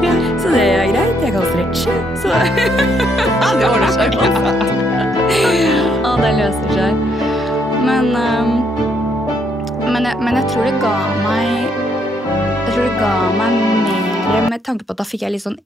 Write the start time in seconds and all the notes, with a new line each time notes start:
Already playing: E1 E2 B2 B3 E4 G4 A4 B4 E5 F#5
0.06 B3 E4 G4 B4
0.51 E1 E2 B3 E4 G4 B4 E5 G5
0.96 B2 B3 E4 G4
1.41 E1 E2 B3 E4 G4 A4 B4
1.87 B3 E4 G4 B4
2.32 C2 A3 E4 C5 E5 A5
2.78 C3 A3 E4
3.02 D5 B5
3.24 C2 A3 E4 A4 C5 E5 A5
3.73 A3 C4 E4
4.19 C2 A3 E4 B4 G5
4.66 C3 A3 E4
4.89 A4 F#5
5.15 C2 A3 E4 A4 C5 E5
5.64 A3 C4 E4 G4
6.15 D2 D3 A3 D4 F#4 A4 D5 F#5
6.68 A2 A3 D4 A4
7.19 D2 A3 D4 A4 D5
7.73 A3 D4 A4
8.00 B3
8.25 D2 A3 D4 A4
8.77 A2 A3 D4 A4
9.27 D2 G3 A3 D4 A4 D5
9.79 A3 D4 A4
10.07 F#3
10.31 G1 G2 D3 B3 D4 G4 B4 D5 G5
10.56 G3 C5 A5
10.80 D3 B3 E5 C6
11.05 D4 D5 B5
11.28 B3 D4 C5 D5 A5
11.55 G3
11.76 D3 B3 D5
12.02 G3
12.24 G1 G2 E3 A3 C#4 E4 C#5 E5 G5
12.49 G3
12.72 G3 A3
12.97 C#4 A4 F#5
13.21 A3 E4 G4 A4 C#5 E5
13.48 G3
13.73 E3 A3 B4
14.01 G3
14.25 F#1 F#2 D3 D4 A4 D5 F#5 A5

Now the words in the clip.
Ja. Så det er greit. Jeg kan stretche. Så Ja, det ordner seg uansett. ja, det løser seg. Men, um, men, jeg, men jeg tror det ga meg Jeg tror det ga meg mer med tanke på at da fikk jeg litt sånn